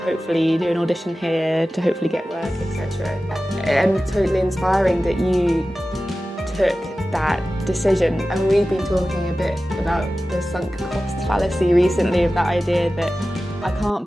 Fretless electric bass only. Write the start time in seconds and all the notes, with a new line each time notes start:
2.45 G1
3.97 C2
7.00 G2
7.15 A#1
7.30 A1
8.81 D2
10.93 C2
11.40 D#2
12.15 G1
13.66 C2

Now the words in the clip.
hopefully do an audition here to hopefully get work, etc. And totally inspiring that you took that decision. And we've been talking a bit about the sunk cost fallacy recently of that idea that I can't